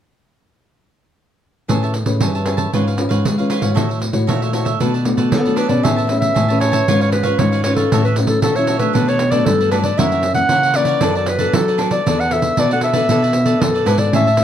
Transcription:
1.68 A2 A3 C#4 G#4 B4 C#5 E5 A5, pandeiro
1.83 C#5 E5 A5, pandeiro
1.94 muted cavaquinho stroke, pandeiro
2.05 A2 C#4 G#4 B4, pandeiro
2.21 G2 E3 G#4 C#5 E5 A5, pandeiro
2.35 C#5 E5 A5, pandeiro
2.46 C#4 G#4 B4 C#5 E5 A5, pandeiro
2.57 C#5 E5 A5, pandeiro
2.73 G#2 G#3 C#4 F4 B4 C#5 F5, pandeiro
2.87 B4 C#5 F5, pandeiro
2.97 C#4 F4 B4, muted cavaquinho stroke, pandeiro
3.09 G#2 B4 C#5 F5, pandeiro
3.25 G#3, pandeiro
3.38 C#4 F4 B4 C#5 F5, pandeiro
3.50 F4 B4 C#5 F5, pandeiro
3.61 G#2 E4 F#4 B4 C#5 F5, pandeiro
3.74 A2 A3 F#4 A4 C#5 E5, pandeiro
3.89 A4 C#5 E5, pandeiro
4.00 muted cavaquinho stroke, pandeiro
4.13 A2 E4 F#4 C#5, pandeiro
4.27 A#2 A3 F#4 A4 C#5 E5, pandeiro
4.42 A4 C#5 E5, pandeiro
4.52 E4 F#4 A4 C#5 E5, pandeiro
4.65 A4 C#5 E5, pandeiro
4.80 B2 A3 D4 F#4 A4 B4 D5, pandeiro
4.94 A4 B4 D5, pandeiro
5.05 A3 D4 F#4, muted cavaquinho stroke, pandeiro
5.17 B2 A4 B4 D5, pandeiro
5.32 F#3 B3 A4, pandeiro
5.45 A3 D4 F#4 A4 B4 D5, pandeiro
5.56 D4 A4 B4 D5, pandeiro
5.68 B2 C#4 G#4 A4 B4 D5, pandeiro
5.83 A2 A3 G#4 C#5 E5 A5, pandeiro
5.96 C#5 E5 A5, pandeiro
6.07 C#4 G#4 B4, muted cavaquinho stroke, pandeiro
6.20 E5, pandeiro
6.34 A2 E3 G#4 C#5 E5 A5, pandeiro
6.48 C#4 G#4 B4 C#5 E5 A5, pandeiro
6.60 G#4 C#5 E5 A5, pandeiro
6.72 C#5 E5 A5, pandeiro
6.88 G#2 G#3 C#4 F4 B4 C#5 F5, pandeiro
7.01 B4 C#5 F5, pandeiro
7.12 B4, muted cavaquinho stroke, pandeiro
7.23 C#4 F4 B4 C#5 F5, pandeiro
7.39 G#2 G#3 C#5, pandeiro
7.52 B4 C#5 F5, pandeiro
7.64 C#4 F4 B4 C#5 F5, pandeiro
7.76 A4 B4 C#5 F5, pandeiro
7.92 A2 F#3 C#4 E4 F#4 A4 C#5 E5, pandeiro
8.05 A4 B4 C#5 E5, pandeiro
8.16 F#3 C#4 E4, muted cavaquinho stroke, pandeiro
8.27 A4, pandeiro
8.42 A#2 F#4 A4 C#5 E5, pandeiro
8.56 F#3 C#4 E4 A4 C#5 E5, pandeiro
8.67 F#4 A4 C#5 E5, pandeiro
8.79 F#3 A3 D4 A4 B4 C#5 E5, pandeiro
8.93 B2 D4 A4 B4 D5, pandeiro
9.08 A4 B4 C#5 D5, pandeiro
9.19 muted cavaquinho stroke, pandeiro
9.31 F#3 A3 D4 A4 B4 D5, pandeiro
9.46 G2 A4, pandeiro
9.60 A4 B4 D5, pandeiro
9.71 F#3 A3 D4 A4 B4 D5, pandeiro
9.83 A4 B4 D5, pandeiro
9.98 F#2 E3 A#3 C#4 E4 A#4 C#5 E5 F#5, pandeiro
10.12 A#4 C#5 F#5, pandeiro
10.23 muted cavaquinho stroke, pandeiro
10.34 E3 A#3 C#4 F#5, pandeiro
10.49 C#3 E4 A#4 C#5 F#5, pandeiro
10.63 A#4 C#5 F#5, pandeiro
10.74 E3 A#3 C#4 E4 A#4 C#5 D5 F#5, pandeiro
10.85 A#4 C#5 F#5, pandeiro
11.01 F#2 F#3 B3 D4 A4 B4 D5, pandeiro
11.15 A4 B4 D5, pandeiro
11.26 B4, muted cavaquinho stroke, pandeiro
11.39 B3 D4 A4 B4 D5, pandeiro
11.53 F#3 A4, pandeiro
11.68 A4 B4 D5, pandeiro
11.78 B3 D4 A4 B4 D5, pandeiro
11.91 A4 B4 D5, pandeiro
12.06 E2 E3 B3 D4 E4 A4 B4 D5, pandeiro
12.20 A4 B4 D5 F#5, pandeiro
12.31 B3 D4 A4 E5, muted cavaquinho stroke, pandeiro
12.42 pandeiro
12.57 B2 E4 A4 B4 D5, pandeiro
12.71 B3 D4 A4 B4 D5 F#5, pandeiro
12.81 E4 A4 B4 D5 E5, pandeiro
12.93 B3 D4 A4 B4 D5, pandeiro
13.09 B2 E3 B3 D4 E4 A4 B4 D5, pandeiro
13.22 A4 B4 D5, pandeiro
13.33 muted cavaquinho stroke, pandeiro
13.45 B3 D4 A4 B4 D5, pandeiro
13.60 F#2 B2 A4, pandeiro
13.74 A4 B4 D5, pandeiro
13.86 G#2 B3 D4 E4 A4 B4 D5, pandeiro
13.97 A4 B4 D5, pandeiro
14.11 A2 G#3 C#4 E4 G#4 C#5 E5 A5, pandeiro
14.27 C#5 E5 A5, pandeiro
14.37 G#3 C#4 E4, muted cavaquinho stroke, pandeiro

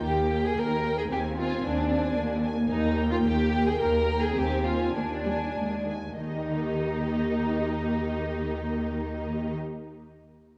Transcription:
Already playing: A#3 G5
0.03 D#2 G4
0.32 G5
0.46 G#4
0.56 D#2 A#4
0.83 G5
0.98 G#4
1.09 D#2 C4 G4 G#5
1.37 F4 G#5
1.63 D#2 D4
1.91 G#5
2.16 D#2 A#3
2.43 G#5
2.69 D#2 D#4
2.97 G5
3.11 F4
3.23 D#2 G4
3.53 G5
3.67 G#4
3.78 D#2 A#4
4.08 G5
4.22 G#4
4.36 D#2 C4 G4 G#5
4.64 F4 G#5
4.94 D#2 A#3 D4
5.24 G3 G#5
5.56 D#2 G#3
5.88 G#5
6.20 D#2 D#3 A#3 D#4 G4 D#5

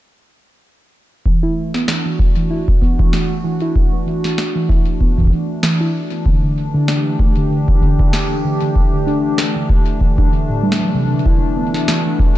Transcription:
1.26 E3, kick
1.38 A3
1.43 E4
1.74 B3 F#4, snare
1.79 D4
1.88 E3, snare
2.06 E3
2.19 kick
2.37 E3
2.51 E4
2.68 kick
2.82 B3, kick
2.99 E3, kick
3.13 E3, snare
3.44 E3
3.62 E4
3.76 kick
3.93 B3
4.07 E3
4.24 E3, snare
4.38 snare
4.56 E3
4.69 E4, kick
5.01 B3, kick
5.18 E3, kick
5.20 kick
5.25 kick
5.27 kick
5.30 E3, kick
5.63 E3, snare
5.81 E4
6.12 B3
6.26 D3, kick
6.43 D3
6.74 D3
6.79 G4
6.88 D4, snare
7.19 A3, kick
7.37 D3
7.51 D3
7.68 kick
7.82 D3, kick
7.99 D4, kick
8.13 snare
8.31 A3
8.44 D3
8.62 D3
8.76 kick
8.93 D3
9.07 D4
9.38 A3, snare
9.56 D3
9.69 D3, kick
10.01 D3, kick
10.18 D4, kick
10.32 D3
10.49 A2
10.63 G3
10.72 snare
10.81 F#3
10.94 C3
11.12 D3
11.26 E4, kick
11.57 B3
11.72 F#4, snare
11.88 E3, snare
12.06 E3
12.19 E3, kick

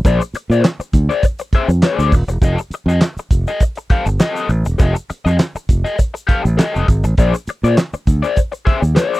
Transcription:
0.05 A#1 G#4 C5 D5, kick, closed hi-hat, shaker
0.21 muted overdriven electric guitar stroke, shaker
0.34 muted fingered electric bass stroke, muted overdriven electric guitar stroke, closed hi-hat, shaker
0.50 A#2 G#4 C5 D5, shaker
0.64 muted overdriven electric guitar stroke, snare, clap, closed hi-hat, shaker
0.80 muted fingered electric bass stroke, muted overdriven electric guitar stroke, shaker
0.93 D2, kick, closed hi-hat, shaker
1.09 G#4 C5 D5, shaker
1.23 muted overdriven electric guitar stroke, kick, closed hi-hat, shaker
1.39 muted overdriven electric guitar stroke, closed hi-hat, shaker
1.53 G#4 C5 E5, muted fingered electric bass stroke, kick, closed hi-hat
1.68 F2, muted overdriven electric guitar stroke, shaker
1.82 G4 B4 C#5, snare, clap, closed hi-hat, shaker
1.94 G#4 C5 D5
1.99 D2, shaker
2.12 D#1, muted overdriven electric guitar stroke, kick, open hi-hat, shaker
2.28 E1, muted overdriven electric guitar stroke, closed hi-hat, shaker
2.41 F1 G4 A4 D#5, kick, closed hi-hat, shaker
2.58 muted overdriven electric guitar stroke, shaker
2.70 muted fingered electric bass stroke, muted overdriven electric guitar stroke, closed hi-hat, shaker
2.86 F2 G4 A4 D#5, shaker
3.01 muted overdriven electric guitar stroke, snare, clap, closed hi-hat, shaker
3.17 muted fingered electric bass stroke, muted overdriven electric guitar stroke, shaker
3.31 F1, kick, closed hi-hat, shaker
3.47 G4 A4 D#5, shaker
3.60 muted overdriven electric guitar stroke, kick, closed hi-hat, shaker
3.75 muted overdriven electric guitar stroke, closed hi-hat, shaker
3.90 G4 A4 F5, muted fingered electric bass stroke, kick, closed hi-hat
4.06 G1, muted overdriven electric guitar stroke, shaker
4.20 G4 A4 D#5, snare, clap, closed hi-hat, shaker
4.36 shaker
4.49 A1, muted overdriven electric guitar stroke, closed hi-hat, shaker
4.65 E1, muted overdriven electric guitar stroke, shaker
4.78 F1 G4 A4 D#5, kick, closed hi-hat, shaker
4.96 muted overdriven electric guitar stroke, shaker
5.10 muted overdriven electric guitar stroke, muted fingered electric bass stroke, closed hi-hat, shaker
5.25 F2 G4 A4 D#5, shaker
5.39 muted overdriven electric guitar stroke, snare, clap, closed hi-hat, shaker
5.55 muted fingered electric bass stroke, muted overdriven electric guitar stroke, shaker
5.69 F1, kick, closed hi-hat, shaker
5.84 G4 A4 D#5, shaker
5.98 muted overdriven electric guitar stroke, kick, closed hi-hat, shaker
6.14 muted overdriven electric guitar stroke, closed hi-hat, shaker
6.27 G4 A4 F5, muted fingered electric bass stroke, kick, closed hi-hat
6.44 A1, muted overdriven electric guitar stroke, shaker
6.57 G4 A4 D#5, snare, clap, closed hi-hat, shaker
6.76 F1, shaker
6.87 G#1, muted overdriven electric guitar stroke, kick, closed hi-hat, shaker
7.04 A1, muted overdriven electric guitar stroke, closed hi-hat, shaker
7.17 A#1 G#4 C5 D5, kick, closed hi-hat, shaker
7.34 muted overdriven electric guitar stroke, shaker
7.47 muted fingered electric bass stroke, muted overdriven electric guitar stroke, closed hi-hat, shaker
7.63 A#2 G#4 C5 D5, shaker
7.77 muted overdriven electric guitar stroke, snare, clap, closed hi-hat, shaker
7.93 muted fingered electric bass stroke, muted overdriven electric guitar stroke, shaker
8.07 D2, kick, closed hi-hat, shaker
8.22 G#4 C5 D5, shaker
8.36 kick, closed hi-hat, shaker
8.52 muted overdriven electric guitar stroke, closed hi-hat, shaker
8.65 G#4 C5 E5, muted fingered electric bass stroke, kick, closed hi-hat
8.82 D#2, muted overdriven electric guitar stroke, shaker
8.95 G4 B4 C#5, snare, clap, closed hi-hat, shaker
9.07 G#4 C5 D5
9.14 shaker

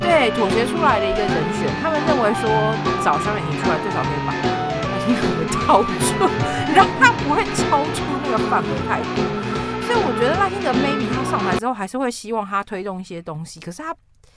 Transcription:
Already playing: B3 D4 A4 D5
0.10 B1 B2 F#3, kick, snare, ride
0.36 B2 F#3, snare, ride
0.49 B1 B2 G#3 B3 D4 F#4, kick, snare, ride
0.75 D2 B2 G#3, snare, ride
0.89 F#2 B2 F#3 E5, kick, snare, ride
1.15 B2 F#3 F#5, snare, ride
1.28 D2 B2 G#3 B3 D4 A4 A5, kick, snare, ride
1.54 F#1 B2 G#3, snare, ride
1.67 G1 G2 D3, kick, snare, ride
1.94 G2 D3 B3 F4 G4, snare, ride
2.07 G1 G2 E3 A5, kick, snare, ride
2.33 B1 G2 E3 G5, snare, ride
2.46 D2 G2 D3 G5, kick, snare, ride
2.72 G2 D3, snare, ride
2.85 B1 G2 E3 B3 F4 G4 D6, kick, snare, ride
3.12 F1 G2 E3, snare, ride
3.24 F#1 F#2 C#3, kick, snare, ride
3.51 F#2 C#3, snare, ride
3.63 F#1 F#2 D#3 A#3 E4 A4 F5 G5 A#5, kick, snare, ride
3.90 A#1 F#2 D#3 A5, snare, ride
4.04 C#2 F#2 C#3 A#5, kick, ride
4.30 F#2 C#3 A5, snare, ride
4.43 A#1 F#2 D#3 A#3 E4 A4 F#5, kick, snare, ride
4.69 C#2 F#2 D#3 E5, snare, ride
4.82 B1 B2 F#3 D5, kick, ride
5.09 B2 F#3 B3 D4 A4, snare, ride
5.22 B1 B2 G#3, kick, snare, ride
5.47 D2 B2 G#3 D6, snare, ride
5.61 F#2 B2 F#3, kick, snare, ride
5.87 B2 F#3, snare, ride
6.00 D2 B2 G#3 B3 D4 A4 B5, kick, snare, ride
6.27 E1 B2 G#3 A5, snare, ride
6.39 F#1 F#2 C#3 A#4 D5 F#5, kick, ride
6.66 F#2 C#3 A5, snare, ride
6.79 F#1 F#2 D#3 A3 A#3 E4 A#5, kick, snare, ride
7.05 A#1 F#2 D#3, snare, ride
7.18 C#2 F#2 C#3, kick, snare, ride
7.45 F#2 C#3, snare, ride
7.57 A#1 F#2 D#3 A#3 E4 A4, kick, snare, ride
7.83 A#1 F#2 D#3, snare, ride
7.97 B1 B2 F#3 F#4, kick, snare, ride
8.24 B2 F#3 B3 D4 A4, snare, ride
8.36 B1 B2 G#3, kick, snare, ride
8.62 D2 B2 G#3 E4, snare, ride
8.75 F#2 B2 F#3 A4, kick, ride
9.00 B2 F#3 F4
9.04 F#4, snare, ride
9.16 D2 B2 G#3 B3 D4 A4, kick, snare, ride
9.41 B1 B2 G#3, snare, ride
9.46 A4
9.55 B1 B2 F#3, kick, snare, ride
9.82 B2 F#3, snare, ride
9.94 B1 B2 G#3 B3 D4 A4, kick, snare, ride
10.20 D2 B2 G#3, snare, ride
10.33 F#2 B2 F#3, kick, ride
10.60 B2 F#3, snare, ride
10.72 D2 B2 G#3 B3 D4 A4, kick, snare, ride
10.99 B1 B2 G#3, snare, ride
11.12 B1 B2 F#3 F#4, kick, ride
11.38 B2 F#3 B3 D4 A4, snare, ride
11.51 B1 B2 G#3, kick, snare, ride

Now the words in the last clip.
对，妥协出来的一个人选，他们认为说找肖美琴出来，最少可以把赖清德给套住，然后他不会超出那个范围太多。所以我觉得赖清德 maybe 他上台之后，还是会希望他推动一些东西，可是他。